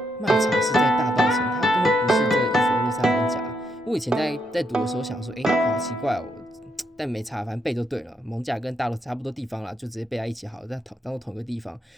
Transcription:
0, 0, Header, 1, 3, 480
1, 0, Start_track
1, 0, Tempo, 898204
1, 648, Time_signature, 2, 2, 24, 8
1, 1127, Tempo, 950872
1, 1607, Tempo, 1086957
1, 2087, Tempo, 1310044
1, 2567, Tempo, 1388889
1, 4432, End_track
2, 0, Start_track
2, 0, Title_t, "Koto"
2, 0, Program_c, 0, 107
2, 0, Note_on_c, 0, 72, 93
2, 144, Note_off_c, 0, 72, 0
2, 146, Note_on_c, 0, 72, 84
2, 278, Note_on_c, 0, 71, 82
2, 310, Note_off_c, 0, 72, 0
2, 396, Note_on_c, 0, 69, 90
2, 630, Note_off_c, 0, 71, 0
2, 632, Note_on_c, 0, 71, 94
2, 867, Note_off_c, 0, 69, 0
2, 870, Note_on_c, 0, 69, 91
2, 986, Note_off_c, 0, 71, 0
2, 988, Note_on_c, 0, 71, 82
2, 1114, Note_on_c, 0, 72, 85
2, 1145, Note_off_c, 0, 71, 0
2, 1226, Note_on_c, 0, 71, 78
2, 1256, Note_off_c, 0, 72, 0
2, 1344, Note_off_c, 0, 69, 0
2, 1346, Note_on_c, 0, 69, 80
2, 1596, Note_on_c, 0, 64, 70
2, 2058, Note_off_c, 0, 71, 0
2, 2197, Note_off_c, 0, 69, 0
2, 2510, Note_off_c, 0, 64, 0
2, 2569, Note_on_c, 0, 64, 73
2, 3797, Note_off_c, 0, 64, 0
2, 4432, End_track
3, 0, Start_track
3, 0, Title_t, "Shamisen"
3, 0, Program_c, 1, 106
3, 0, Note_on_c, 1, 59, 77
3, 158, Note_off_c, 1, 59, 0
3, 160, Note_on_c, 1, 57, 86
3, 402, Note_off_c, 1, 57, 0
3, 405, Note_on_c, 1, 59, 74
3, 631, Note_off_c, 1, 59, 0
3, 637, Note_on_c, 1, 59, 84
3, 1118, Note_off_c, 1, 59, 0
3, 1120, Note_on_c, 1, 57, 78
3, 1346, Note_off_c, 1, 57, 0
3, 1348, Note_on_c, 1, 59, 64
3, 1589, Note_off_c, 1, 59, 0
3, 1595, Note_on_c, 1, 59, 80
3, 2074, Note_off_c, 1, 59, 0
3, 2075, Note_on_c, 1, 57, 64
3, 2305, Note_off_c, 1, 57, 0
3, 2307, Note_on_c, 1, 59, 57
3, 2562, Note_off_c, 1, 59, 0
3, 2563, Note_on_c, 1, 52, 56
3, 2579, Note_on_c, 1, 59, 55
3, 2591, Note_on_c, 1, 64, 56
3, 3791, Note_off_c, 1, 52, 0
3, 3806, Note_off_c, 1, 59, 0
3, 3818, Note_off_c, 1, 64, 0
3, 4432, End_track
0, 0, End_of_file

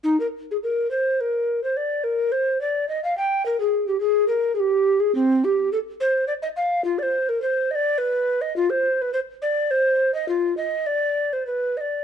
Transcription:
0, 0, Header, 1, 2, 480
1, 0, Start_track
1, 0, Tempo, 584795
1, 30, Time_signature, 3, 2, 24, 8
1, 988, Tempo, 563910
1, 6748, Tempo, 579710
1, 9148, Tempo, 604839
1, 10075, End_track
2, 0, Start_track
2, 0, Title_t, "Recorder"
2, 0, Program_c, 0, 74
2, 30, Note_on_c, 0, 63, 85
2, 155, Note_off_c, 0, 63, 0
2, 164, Note_on_c, 0, 70, 53
2, 219, Note_off_c, 0, 70, 0
2, 420, Note_on_c, 0, 68, 54
2, 469, Note_off_c, 0, 68, 0
2, 518, Note_on_c, 0, 70, 73
2, 740, Note_off_c, 0, 70, 0
2, 745, Note_on_c, 0, 72, 68
2, 990, Note_on_c, 0, 70, 65
2, 1003, Note_off_c, 0, 72, 0
2, 1349, Note_off_c, 0, 70, 0
2, 1356, Note_on_c, 0, 72, 66
2, 1468, Note_on_c, 0, 74, 72
2, 1481, Note_off_c, 0, 72, 0
2, 1698, Note_on_c, 0, 70, 65
2, 1711, Note_off_c, 0, 74, 0
2, 1938, Note_on_c, 0, 72, 71
2, 1950, Note_off_c, 0, 70, 0
2, 2181, Note_off_c, 0, 72, 0
2, 2186, Note_on_c, 0, 74, 81
2, 2416, Note_off_c, 0, 74, 0
2, 2421, Note_on_c, 0, 75, 76
2, 2544, Note_off_c, 0, 75, 0
2, 2552, Note_on_c, 0, 77, 66
2, 2660, Note_off_c, 0, 77, 0
2, 2666, Note_on_c, 0, 79, 85
2, 2901, Note_off_c, 0, 79, 0
2, 2907, Note_on_c, 0, 70, 82
2, 3023, Note_off_c, 0, 70, 0
2, 3029, Note_on_c, 0, 68, 80
2, 3255, Note_off_c, 0, 68, 0
2, 3260, Note_on_c, 0, 67, 61
2, 3365, Note_off_c, 0, 67, 0
2, 3370, Note_on_c, 0, 68, 82
2, 3602, Note_off_c, 0, 68, 0
2, 3607, Note_on_c, 0, 70, 84
2, 3835, Note_off_c, 0, 70, 0
2, 3840, Note_on_c, 0, 68, 80
2, 3877, Note_on_c, 0, 67, 87
2, 3886, Note_off_c, 0, 68, 0
2, 4219, Note_on_c, 0, 68, 76
2, 4232, Note_off_c, 0, 67, 0
2, 4341, Note_off_c, 0, 68, 0
2, 4346, Note_on_c, 0, 60, 94
2, 4597, Note_on_c, 0, 67, 78
2, 4610, Note_off_c, 0, 60, 0
2, 4830, Note_off_c, 0, 67, 0
2, 4835, Note_on_c, 0, 69, 87
2, 4889, Note_off_c, 0, 69, 0
2, 5074, Note_on_c, 0, 72, 85
2, 5300, Note_off_c, 0, 72, 0
2, 5305, Note_on_c, 0, 74, 92
2, 5356, Note_off_c, 0, 74, 0
2, 5430, Note_on_c, 0, 75, 85
2, 5481, Note_off_c, 0, 75, 0
2, 5552, Note_on_c, 0, 77, 94
2, 5785, Note_off_c, 0, 77, 0
2, 5790, Note_on_c, 0, 65, 99
2, 5910, Note_on_c, 0, 74, 82
2, 5922, Note_off_c, 0, 65, 0
2, 5945, Note_on_c, 0, 72, 89
2, 5954, Note_off_c, 0, 74, 0
2, 6169, Note_on_c, 0, 70, 78
2, 6182, Note_off_c, 0, 72, 0
2, 6274, Note_off_c, 0, 70, 0
2, 6279, Note_on_c, 0, 72, 103
2, 6526, Note_on_c, 0, 75, 99
2, 6538, Note_off_c, 0, 72, 0
2, 6562, Note_on_c, 0, 74, 107
2, 6571, Note_off_c, 0, 75, 0
2, 6757, Note_on_c, 0, 71, 102
2, 6770, Note_off_c, 0, 74, 0
2, 7115, Note_on_c, 0, 75, 100
2, 7128, Note_off_c, 0, 71, 0
2, 7233, Note_off_c, 0, 75, 0
2, 7238, Note_on_c, 0, 65, 90
2, 7352, Note_on_c, 0, 72, 96
2, 7364, Note_off_c, 0, 65, 0
2, 7614, Note_on_c, 0, 71, 79
2, 7627, Note_off_c, 0, 72, 0
2, 7705, Note_off_c, 0, 71, 0
2, 7710, Note_on_c, 0, 72, 102
2, 7764, Note_off_c, 0, 72, 0
2, 7948, Note_on_c, 0, 74, 93
2, 8187, Note_on_c, 0, 72, 92
2, 8199, Note_off_c, 0, 74, 0
2, 8542, Note_off_c, 0, 72, 0
2, 8547, Note_on_c, 0, 75, 97
2, 8660, Note_off_c, 0, 75, 0
2, 8664, Note_on_c, 0, 65, 99
2, 8897, Note_off_c, 0, 65, 0
2, 8902, Note_on_c, 0, 75, 84
2, 9144, Note_on_c, 0, 74, 95
2, 9157, Note_off_c, 0, 75, 0
2, 9514, Note_on_c, 0, 72, 77
2, 9526, Note_off_c, 0, 74, 0
2, 9619, Note_off_c, 0, 72, 0
2, 9624, Note_on_c, 0, 71, 76
2, 9864, Note_on_c, 0, 75, 62
2, 9876, Note_off_c, 0, 71, 0
2, 9893, Note_on_c, 0, 74, 67
2, 9901, Note_off_c, 0, 75, 0
2, 10075, Note_off_c, 0, 74, 0
2, 10075, End_track
0, 0, End_of_file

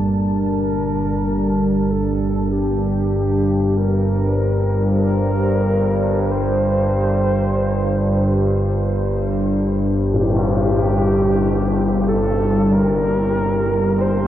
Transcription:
0, 0, Header, 1, 6, 480
1, 0, Start_track
1, 0, Time_signature, 4, 2, 24, 8
1, 0, Key_signature, -2, "minor"
1, 0, Tempo, 1263158
1, 2879, Tempo, 1284797
1, 5380, End_track
2, 0, Start_track
2, 0, Title_t, "Soft synth lead"
2, 0, Program_c, 0, 80
2, 8, Note_on_c, 0, 70, 96
2, 725, Note_on_c, 0, 69, 91
2, 731, Note_off_c, 0, 70, 0
2, 959, Note_on_c, 0, 67, 94
2, 964, Note_off_c, 0, 69, 0
2, 1434, Note_on_c, 0, 70, 93
2, 1440, Note_off_c, 0, 67, 0
2, 1911, Note_off_c, 0, 70, 0
2, 1913, Note_on_c, 0, 70, 114
2, 2399, Note_on_c, 0, 72, 105
2, 2404, Note_off_c, 0, 70, 0
2, 3599, Note_off_c, 0, 72, 0
2, 3839, Note_on_c, 0, 67, 104
2, 4563, Note_on_c, 0, 69, 95
2, 4569, Note_off_c, 0, 67, 0
2, 4803, Note_on_c, 0, 70, 110
2, 4809, Note_off_c, 0, 69, 0
2, 5282, Note_on_c, 0, 72, 104
2, 5288, Note_off_c, 0, 70, 0
2, 5380, Note_off_c, 0, 72, 0
2, 5380, End_track
3, 0, Start_track
3, 0, Title_t, "Ambient pad"
3, 0, Program_c, 1, 92
3, 0, Note_on_c, 1, 55, 63
3, 0, Note_on_c, 1, 58, 74
3, 0, Note_on_c, 1, 62, 61
3, 0, Note_on_c, 1, 81, 65
3, 929, Note_on_c, 1, 72, 73
3, 1067, Note_off_c, 1, 58, 0
3, 3834, Note_off_c, 1, 55, 0
3, 3835, Note_on_c, 1, 60, 81
3, 3922, Note_on_c, 1, 67, 61
3, 4636, Note_on_c, 1, 74, 63
3, 4692, Note_off_c, 1, 62, 0
3, 4811, Note_off_c, 1, 72, 0
3, 4928, Note_off_c, 1, 81, 0
3, 5380, Note_off_c, 1, 60, 0
3, 5380, Note_off_c, 1, 67, 0
3, 5380, Note_off_c, 1, 74, 0
3, 5380, End_track
4, 0, Start_track
4, 0, Title_t, "Church bells"
4, 0, Program_c, 2, 14
4, 4795, Note_on_c, 2, 55, 65
4, 5250, Note_off_c, 2, 55, 0
4, 5271, Note_on_c, 2, 55, 62
4, 5380, Note_off_c, 2, 55, 0
4, 5380, End_track
5, 0, Start_track
5, 0, Title_t, "Synth drone"
5, 0, Program_c, 3, 95
5, 0, Note_on_c, 3, 31, 54
5, 0, Note_on_c, 3, 43, 66
5, 5380, Note_off_c, 3, 31, 0
5, 5380, Note_off_c, 3, 43, 0
5, 5380, End_track
6, 0, Start_track
6, 0, Title_t, "Tam-tam"
6, 3835, Note_on_c, 9, 52, 74
6, 3873, Note_off_c, 9, 52, 0
6, 5380, End_track
0, 0, End_of_file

